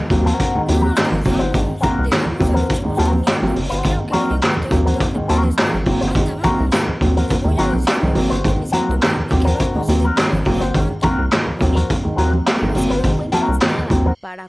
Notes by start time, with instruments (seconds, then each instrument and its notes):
0.10 analog synth bass D#2, upright piano F#3 A#3 C4, kick, closed hi-hat
0.25 upright piano A#3 C4, clean electric guitar C4 F#4 A#4, closed hi-hat, high conga
0.39 upright piano A#3 C4, clean electric guitar C4 F#4 A#4, kick, closed hi-hat, muted conga
0.55 analog synth bass D#2, upright piano G#2 D#3
0.68 analog synth bass D#2, upright piano F#3 A#3 C4, muted clean electric guitar stroke, closed hi-hat
0.81 clean electric guitar C4 F#4 A#4, high conga
0.96 upright piano G#2 D#3, muted clean electric guitar stroke, snare, clap, closed hi-hat
1.12 analog synth bass G#1, muted clean electric guitar stroke, high conga
1.25 analog synth bass F#1, upright piano F#3 A#3 C4, kick, open hi-hat, muted conga, low conga
1.39 analog synth bass G1, upright piano A#3 C4, clean electric guitar C4 F#4 C5, closed hi-hat
1.54 analog synth bass G#1, upright piano G#2 D#3, kick, closed hi-hat, low conga
1.81 upright piano A#3 C4, clean electric guitar C4 F#4 A#4, kick, closed hi-hat, high conga
1.99 analog synth bass C2
2.10 upright piano G#2 D#3, muted clean electric guitar stroke, snare, clap, closed hi-hat
2.25 analog synth bass D#2, muted clean electric guitar stroke, high conga, low conga
2.40 analog synth bass D#2, upright piano F#3 A#3 C4, kick, closed hi-hat, muted conga
2.54 upright piano A#3 C4, clean electric guitar C4 F#4 A#4, closed hi-hat, high conga
2.69 upright piano A#3 C4, kick, closed hi-hat
2.84 analog synth bass D#2, upright piano G#2 D#3, muted clean electric guitar stroke
2.97 analog synth bass D#2, upright piano F#3 A#3 C4, clean electric guitar C4 F#4 A#4, closed hi-hat, muted conga
3.12 muted clean electric guitar stroke, high conga
3.26 upright piano G#2 D#3, muted clean electric guitar stroke, snare, clap, closed hi-hat, muted conga
3.41 analog synth bass G#1, upright piano F#3 A#3 C4, muted clean electric guitar stroke, high conga
3.56 analog synth bass F#1, upright piano A#3 C4, open hi-hat, muted conga, low conga
3.69 analog synth bass G1, clean electric guitar C4 F#4 C5, closed hi-hat
3.85 analog synth bass G#1, upright piano G#2 D#3, kick, closed hi-hat, low conga
4.01 upright piano A#3 C4
4.11 upright piano F#3 A#3 C4, clean electric guitar C4 F#4 A#4, closed hi-hat, muted conga, high conga
4.31 analog synth bass C2
4.42 upright piano G#2 D#3, muted clean electric guitar stroke, snare, clap, closed hi-hat
4.56 analog synth bass D#2, muted clean electric guitar stroke, high conga, low conga
4.71 analog synth bass D#2, upright piano F#3 A#3 C4, kick, closed hi-hat
4.85 upright piano A#3 C4, clean electric guitar C4 F#4 A#4, closed hi-hat, high conga
5.00 upright piano A#3 C4, kick, closed hi-hat
5.15 analog synth bass D#2, upright piano G#2 D#3, muted clean electric guitar stroke
5.28 analog synth bass D#2, upright piano F#3 A#3 C4, clean electric guitar C4 F#4 A#4, closed hi-hat
5.43 muted clean electric guitar stroke, high conga
5.58 upright piano G#2 D#3, muted clean electric guitar stroke, snare, clap, closed hi-hat, muted conga
5.73 analog synth bass G#1, muted clean electric guitar stroke, high conga
5.86 analog synth bass F#1, upright piano F#3 A#3 C4, kick, open hi-hat, muted conga, low conga
6.01 analog synth bass G1, upright piano A#3 C4, clean electric guitar C4 F#4 C5, closed hi-hat
6.15 analog synth bass G#1, upright piano G#2 D#3, kick, closed hi-hat, muted conga, low conga
6.43 upright piano A#3 C4, clean electric guitar C4 F#4 A#4, kick, closed hi-hat, muted conga, high conga
6.60 analog synth bass C2
6.72 upright piano G#2 D#3, muted clean electric guitar stroke, snare, clap, closed hi-hat
6.87 analog synth bass D#2, muted clean electric guitar stroke, high conga, low conga
7.01 analog synth bass D#2, upright piano F#3 A#3 C4, kick, closed hi-hat
7.17 upright piano A#3 C4, clean electric guitar C4 F#4 A#4, closed hi-hat, high conga
7.30 upright piano A#3 C4, kick, closed hi-hat, muted conga
7.44 analog synth bass D#2, upright piano G#2 D#3, muted clean electric guitar stroke
7.58 analog synth bass G#1, upright piano F#3 A#3 C4, clean electric guitar C4 F#4 A#4, closed hi-hat, muted conga
7.73 analog synth bass B1, muted clean electric guitar stroke, high conga
7.87 upright piano A#3 C4, muted clean electric guitar stroke, snare, clap, closed hi-hat
8.02 analog synth bass C2, upright piano G#2 D#3, high conga
8.15 analog synth bass G#1, upright piano F#3 A#3 C4, open hi-hat, muted conga, low conga
8.30 analog synth bass G1, clean electric guitar C4 F#4 C5, closed hi-hat
8.44 analog synth bass G#1, upright piano G#2 D#3, kick, closed hi-hat, low conga
8.60 upright piano A#3 C4
8.72 upright piano F#3 A#3 C4, clean electric guitar C4 F#4 A#4, closed hi-hat, muted conga, high conga
8.89 analog synth bass C2
9.01 upright piano G#2 D#3, muted clean electric guitar stroke, snare, clap, closed hi-hat, muted conga
9.16 analog synth bass D#2, muted clean electric guitar stroke, high conga, low conga
9.31 analog synth bass D#2, upright piano F#3 A#3 C4, kick, closed hi-hat, muted conga
9.44 upright piano A#3 C4, clean electric guitar C4 F#4 A#4, closed hi-hat, high conga
9.59 upright piano A#3 C4, clean electric guitar C4 F#4 A#4, kick, closed hi-hat
9.74 analog synth bass D#2, upright piano G#2 D#3
9.88 analog synth bass D#2, upright piano F#3 A#3 C4, muted clean electric guitar stroke, closed hi-hat, muted conga
10.03 clean electric guitar C4 F#4 A#4, high conga
10.17 upright piano G#2 D#3, muted clean electric guitar stroke, snare, clap, closed hi-hat, muted conga
10.32 analog synth bass G#1, muted clean electric guitar stroke, high conga
10.45 analog synth bass F#1, upright piano F#3 A#3 C4, kick, open hi-hat, muted conga, low conga
10.60 analog synth bass G1, upright piano A#3 C4, clean electric guitar C4 F#4 C5, closed hi-hat
10.74 analog synth bass G#1, upright piano G#2 D#3, kick, closed hi-hat, muted conga, low conga
11.02 upright piano A#3 C4, clean electric guitar C4 F#4 A#4, kick, closed hi-hat, high conga
11.18 analog synth bass C2
11.31 upright piano G#2 D#3, muted clean electric guitar stroke, snare, clap, closed hi-hat, muted conga
11.47 analog synth bass D#2, muted clean electric guitar stroke, high conga, low conga
11.61 analog synth bass D#2, upright piano F#3 A#3 C4, kick, closed hi-hat
11.75 upright piano A#3 C4, clean electric guitar C4 F#4 A#4, closed hi-hat, high conga
11.89 upright piano A#3 C4, kick, closed hi-hat
12.04 analog synth bass D#2, upright piano G#2 D#3, muted clean electric guitar stroke
12.16 analog synth bass D#2, upright piano F#3 A#3 C4, clean electric guitar C4 F#4 A#4, closed hi-hat, muted conga
12.32 muted clean electric guitar stroke, high conga
12.46 upright piano A#3 C4, muted clean electric guitar stroke, snare, clap, closed hi-hat
12.61 analog synth bass G#1, upright piano G#2 D#3, muted clean electric guitar stroke, high conga
12.75 analog synth bass F#1, upright piano F#3 A#3 C4, open hi-hat, muted conga, low conga
12.90 analog synth bass G1, clean electric guitar C4 F#4 C5, closed hi-hat
13.04 analog synth bass G#1, upright piano G#2 D#3, kick, closed hi-hat, muted conga, low conga
13.19 upright piano A#3 C4
13.32 upright piano F#3 A#3 C4, clean electric guitar C4 F#4 A#4, closed hi-hat, muted conga, high conga
13.48 analog synth bass C2
13.60 upright piano G#2 D#3, muted clean electric guitar stroke, snare, clap, closed hi-hat, muted conga
13.75 analog synth bass D#2, muted clean electric guitar stroke, high conga, low conga
13.90 analog synth bass D#2, upright piano F#3 A#3 C4, kick, closed hi-hat
14.06 upright piano A#3 C4, clean electric guitar C4 F#4 A#4, high conga